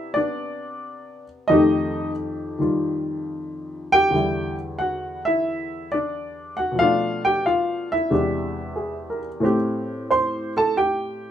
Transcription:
0.00 1.48 C3 medium
0.00 0.14 B3 soft
0.00 0.15 D4 medium
0.00 0.12 E4 medium
0.00 0.11 E5 medium
0.14 1.48 B3 soft
0.14 1.24 D4 medium
0.14 1.23 D5 medium
1.48 4.14 F2 medium
1.48 2.57 D#3 medium
1.48 4.14 A3 medium
1.48 2.11 D#4 medium
1.48 2.10 D#5 medium
1.52 3.92 G4 medium
2.59 4.13 D#3 soft
2.59 4.12 G3 soft
2.59 4.14 F4 soft
3.92 4.55 G4 medium
3.92 4.55 G5 loud
4.10 6.76 E2 soft
4.10 6.77 D3 soft
4.10 6.78 G3 soft
4.15 5.26 E4 medium
4.79 5.22 F#4 medium
4.79 5.21 F#5 medium
5.25 5.88 E4 medium
5.25 5.93 E5 medium
5.92 6.55 D4 medium
5.92 6.54 D5 medium
6.57 6.77 F#4 medium
6.57 6.78 F#5 medium
6.72 8.07 B2 soft
6.72 8.09 F3 soft
6.79 8.11 A3 soft
6.79 8.10 D4 medium
6.79 7.22 F4 medium
6.79 7.21 F5 medium
7.25 7.43 G4 medium
7.25 7.43 G5 medium
7.46 7.88 F4 medium
7.46 7.92 F5 medium
7.92 9.20 E4 medium
7.92 9.19 E5 medium
8.11 9.43 E2 soft
8.11 9.43 C3 soft
8.11 9.43 G#3 soft
8.11 9.43 D4 soft
8.11 9.43 G4 medium
8.76 9.28 G#4 soft
9.10 9.56 A#4 soft
9.40 11.30 A2 medium
9.40 11.30 A3 medium
9.40 11.30 C4 soft
9.45 10.76 G4 medium
10.11 10.52 C5 medium
10.11 10.57 C6 medium
10.57 10.75 A4 medium
10.57 10.75 A5 medium
10.77 11.30 G4 medium
10.77 11.30 G5 medium

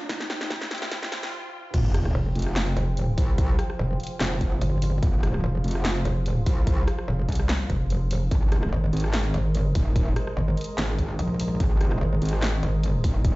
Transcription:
0.00 riser medium
0.09 1.72 C3 medium
0.09 1.72 G3 medium
0.09 1.33 D#4 medium
0.09 1.72 F4 medium
0.09 1.72 C5 medium
0.09 1.72 G5 medium
0.09 kick loud
0.09 snare medium
0.09 closed hi-hat medium
0.20 snare medium
0.30 snare medium
0.30 closed hi-hat soft
0.41 snare medium
0.50 kick loud
0.50 snare loud
0.61 snare medium
0.71 snare loud
0.71 closed hi-hat soft
0.75 closed hi-hat medium
0.78 closed hi-hat medium
0.82 snare medium
0.92 kick medium
0.92 snare loud
0.92 closed hi-hat medium
1.03 snare medium
1.12 snare loud
1.12 closed hi-hat soft
1.23 snare loud
1.74 2.13 F1 loud
1.74 8.27 F3 medium
1.74 8.27 F4 medium
1.74 8.27 G#4 medium
1.74 8.27 C5 medium
1.74 4.99 G5 medium
1.74 kick loud
1.74 closed hi-hat medium
1.74 crash loud
1.74 sub drop medium
1.94 cross-stick medium
1.94 closed hi-hat medium
2.05 cross-stick medium
2.15 2.34 F1 loud
2.35 2.75 F1 loud
2.35 closed hi-hat soft
2.39 closed hi-hat medium
2.42 closed hi-hat medium
2.46 cross-stick medium
2.56 snare loud
2.56 clap medium
2.56 closed hi-hat medium
2.77 3.16 F1 loud
2.77 closed hi-hat medium
2.97 closed hi-hat medium
3.18 3.57 C2 medium
3.18 kick loud
3.18 open hi-hat medium
3.38 kick loud
3.38 closed hi-hat medium
3.59 cross-stick medium
3.59 closed hi-hat medium
3.70 cross-stick medium
3.79 3.98 F1 loud
4.00 closed hi-hat soft
4.04 closed hi-hat medium
4.07 closed hi-hat medium
4.20 4.60 F1 loud
4.20 snare loud
4.20 clap medium
4.20 closed hi-hat medium
4.41 kick medium
4.41 closed hi-hat medium
4.61 5.01 G1 loud
4.61 closed hi-hat medium
4.82 open hi-hat medium
5.03 5.42 F1 loud
5.03 8.28 F5 medium
5.03 kick loud
5.03 closed hi-hat medium
5.23 cross-stick medium
5.23 closed hi-hat soft
5.34 cross-stick medium
5.44 5.63 F1 loud
5.64 6.04 F1 loud
5.64 closed hi-hat soft
5.68 closed hi-hat medium
5.71 closed hi-hat medium
5.75 cross-stick medium
5.85 snare loud
5.85 clap medium
5.85 closed hi-hat medium
6.05 6.45 F1 loud
6.05 closed hi-hat medium
6.26 closed hi-hat medium
6.46 6.86 C2 loud
6.46 kick loud
6.46 open hi-hat medium
6.67 kick loud
6.67 closed hi-hat medium
6.88 cross-stick medium
6.88 closed hi-hat soft
6.99 cross-stick medium
7.08 7.27 F1 loud
7.29 7.68 C2 loud
7.29 kick medium
7.29 closed hi-hat soft
7.32 closed hi-hat medium
7.35 closed hi-hat medium
7.40 cross-stick medium
7.49 snare loud
7.49 clap medium
7.49 closed hi-hat medium
7.70 8.30 F1 loud
7.70 kick medium
7.70 closed hi-hat soft
7.90 closed hi-hat medium
8.11 open hi-hat medium
8.31 8.71 G#1 loud
8.31 13.36 G#3 medium
8.31 13.36 G#4 medium
8.31 13.36 A#4 medium
8.31 13.36 C5 medium
8.31 13.36 D#5 medium
8.31 kick loud
8.31 closed hi-hat medium
8.52 cross-stick medium
8.52 closed hi-hat medium
8.63 cross-stick medium
8.73 8.92 G#1 loud
8.93 9.33 G#1 loud
8.93 closed hi-hat soft
8.97 closed hi-hat medium
9.00 closed hi-hat medium
9.04 cross-stick medium
9.14 snare loud
9.14 clap medium
9.14 closed hi-hat medium
9.34 9.74 G#1 loud
9.34 closed hi-hat soft
9.55 closed hi-hat medium
9.75 10.15 D#1 loud
9.75 kick loud
9.75 open hi-hat medium
9.96 kick loud
9.96 closed hi-hat medium
10.16 cross-stick medium
10.16 closed hi-hat medium
10.27 cross-stick medium
10.37 10.56 G#1 loud
10.57 closed hi-hat soft
10.61 closed hi-hat medium
10.64 closed hi-hat medium
10.78 11.18 G#1 loud
10.78 snare loud
10.78 clap medium
10.78 closed hi-hat medium
10.98 kick medium
10.98 closed hi-hat medium
11.19 11.59 A#1 loud
11.19 closed hi-hat medium
11.40 open hi-hat loud
11.60 12.00 G#1 loud
11.60 kick loud
11.60 closed hi-hat medium
11.81 cross-stick medium
11.81 closed hi-hat medium
11.92 cross-stick medium
12.01 12.20 G#1 loud
12.22 12.61 G#1 loud
12.22 closed hi-hat soft
12.25 closed hi-hat medium
12.29 closed hi-hat medium
12.33 cross-stick medium
12.42 snare loud
12.42 clap medium
12.42 closed hi-hat medium
12.63 13.02 G#1 loud
12.63 closed hi-hat medium
12.83 closed hi-hat medium
13.04 13.36 D#1 loud
13.04 kick loud
13.04 open hi-hat medium
13.25 kick loud
13.25 closed hi-hat medium

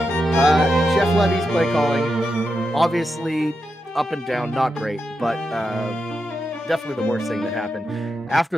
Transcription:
0.00 0.10 D#2 medium
0.00 0.11 A#4 medium
0.10 1.01 E2 loud
0.10 0.59 G4 loud
0.10 0.56 A#4 medium
0.10 0.18 A#5 loud
0.32 0.55 G#5 loud
0.56 1.04 A#4 medium
0.56 1.02 C5 loud
0.56 1.03 G5 loud
1.02 1.49 F2 medium
1.02 1.50 G#4 medium
1.02 1.27 G#4 medium
1.02 1.49 F5 loud
1.26 1.52 G4 medium
1.49 2.71 A#2 medium
1.49 2.21 F4 medium
1.49 2.70 A#4 medium
1.49 2.21 D5 loud
2.22 2.30 D5 medium
2.22 2.48 D6 medium
2.46 2.96 C5 medium
2.46 2.94 C6 medium
2.93 3.32 D#3 soft
2.93 3.62 A#4 medium
2.93 3.65 A#5 medium
3.40 3.48 G4 soft
3.63 3.71 G#4 medium
3.63 3.84 G#5 medium
3.85 4.29 G4 medium
3.85 3.94 G4 soft
3.85 4.32 G5 medium
4.30 4.68 D3 medium
4.30 4.38 F4 medium
4.30 4.52 F5 medium
4.52 4.60 G4 medium
4.52 4.61 G5 medium
4.75 4.84 A#3 soft
4.75 4.83 G#4 medium
4.75 4.84 G#5 medium
4.98 5.20 G#4 medium
4.98 5.06 G#5 medium
5.20 5.58 D#3 medium
5.20 5.28 A#3 soft
5.20 5.65 G4 medium
5.20 5.66 G5 medium
5.65 6.02 A#2 medium
5.65 6.33 F4 medium
5.65 6.32 F5 medium
6.10 6.18 D4 medium
6.31 6.56 D#4 medium
6.31 6.54 D#5 medium
6.52 6.62 D4 soft
6.52 6.98 D4 medium
6.52 6.97 D5 medium
6.97 7.34 A2 medium
6.97 7.06 C4 medium
6.97 7.19 C5 medium
7.19 7.44 D4 medium
7.19 7.27 D5 medium
7.42 7.50 D#4 medium
7.42 7.65 D#4 medium
7.42 7.64 D#5 medium
7.86 8.23 A#2 medium
7.86 7.96 D4 medium
8.30 8.39 C3 medium
8.30 8.39 G#4 loud
8.30 8.39 G#5 loud

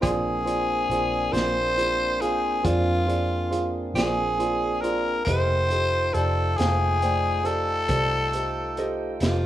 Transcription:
0.01 0.86 A#1 medium
0.01 5.23 A#3 medium
0.01 5.23 C4 medium
0.01 5.23 D4 medium
0.01 0.35 F4 medium
0.01 0.35 G#4 medium
0.01 5.24 G#4 medium
0.01 1.34 G#4 medium
0.01 0.35 C5 medium
0.01 0.35 D5 medium
0.01 kick loud
0.01 closed hi-hat medium
0.45 0.79 F4 medium
0.45 0.79 G#4 soft
0.45 0.79 C5 soft
0.45 0.79 D5 medium
0.45 closed hi-hat medium
0.89 1.30 A#1 medium
0.89 1.23 F4 soft
0.89 1.23 G#4 soft
0.89 1.23 C5 soft
0.89 1.23 D5 medium
0.89 closed hi-hat medium
1.32 2.61 A#1 medium
1.32 1.66 F4 medium
1.32 1.66 G#4 medium
1.32 1.66 C5 soft
1.32 2.23 C5 loud
1.32 1.66 D5 medium
1.32 closed hi-hat medium
1.37 snare medium
1.77 2.10 F4 medium
1.77 2.11 G#4 soft
1.77 2.11 C5 soft
1.77 2.11 D5 medium
1.77 closed hi-hat medium
2.21 2.54 F4 medium
2.21 2.54 G#4 soft
2.21 2.67 G#4 medium
2.21 2.54 C5 medium
2.21 2.54 F5 medium
2.21 closed hi-hat medium
2.63 3.92 F2 medium
2.63 2.97 F4 medium
2.63 3.69 F4 loud
2.63 2.97 G#4 soft
2.63 2.97 C5 soft
2.63 2.97 D5 medium
2.63 kick loud
2.63 closed hi-hat medium
3.07 3.41 F4 soft
3.07 3.41 G#4 soft
3.07 3.41 C5 soft
3.07 3.41 D5 medium
3.07 closed hi-hat medium
3.50 3.84 F4 medium
3.50 3.85 G#4 medium
3.50 3.84 C5 soft
3.50 3.85 F5 medium
3.50 closed hi-hat medium
3.94 5.22 A#1 medium
3.94 4.28 F4 medium
3.94 4.29 G#4 medium
3.94 4.83 G#4 medium
3.94 4.29 C5 soft
3.94 4.29 D5 medium
3.94 closed hi-hat medium
3.98 snare loud
4.39 4.72 F4 medium
4.39 4.73 G#4 medium
4.39 4.72 C5 medium
4.39 4.73 D5 medium
4.39 closed hi-hat medium
4.81 5.16 F4 medium
4.81 5.16 G#4 soft
4.81 5.24 A#4 medium
4.81 5.16 C5 soft
4.81 5.16 D5 medium
4.81 closed hi-hat medium
5.25 6.11 F1 medium
5.25 5.71 A#3 medium
5.25 5.71 E4 medium
5.25 5.71 G4 medium
5.25 5.60 G4 medium
5.25 5.60 A4 medium
5.25 6.15 C5 loud
5.25 5.60 C5 medium
5.25 5.61 D#5 medium
5.25 5.71 F#5 medium
5.25 kick loud
5.25 closed hi-hat medium
5.67 9.45 A3 medium
5.67 9.45 D#4 medium
5.67 9.45 F4 medium
5.67 9.45 G5 medium
5.67 closed hi-hat soft
5.71 6.04 G4 medium
5.71 6.04 A4 soft
5.71 6.04 C5 soft
5.71 6.05 D#5 medium
6.13 6.55 F1 medium
6.13 6.47 G4 soft
6.13 6.47 A4 soft
6.13 6.58 A4 medium
6.13 6.47 C5 soft
6.13 6.48 D5 medium
6.13 closed hi-hat medium
6.57 7.86 F1 medium
6.57 6.92 A3 soft
6.57 7.48 G#4 loud
6.57 6.92 C5 soft
6.57 6.92 F5 medium
6.57 6.92 G5 medium
6.57 snare medium
6.57 closed hi-hat medium
7.02 7.35 A3 soft
7.02 7.36 C5 medium
7.02 7.35 D5 medium
7.02 7.35 G5 medium
7.02 closed hi-hat medium
7.43 7.78 G4 medium
7.43 7.78 A4 soft
7.43 8.94 A4 loud
7.43 7.78 C5 soft
7.43 7.78 D5 medium
7.43 closed hi-hat medium
7.88 9.17 C2 medium
7.88 8.22 G4 soft
7.88 8.22 A4 medium
7.88 8.22 C5 soft
7.88 8.22 D5 medium
7.88 kick loud
7.88 closed hi-hat medium
8.33 8.67 G4 medium
8.33 8.67 A4 soft
8.33 8.67 C5 soft
8.33 8.67 D#5 medium
8.33 closed hi-hat medium
8.77 9.11 G4 medium
8.77 9.11 A4 medium
8.77 9.11 C5 medium
8.77 9.11 D#5 medium
8.77 closed hi-hat medium
9.20 9.45 F1 medium
9.20 9.45 F4 medium
9.20 9.45 G4 medium
9.20 9.45 A4 soft
9.20 9.45 C5 soft
9.20 9.45 D#5 medium
9.20 snare loud
9.20 closed hi-hat medium

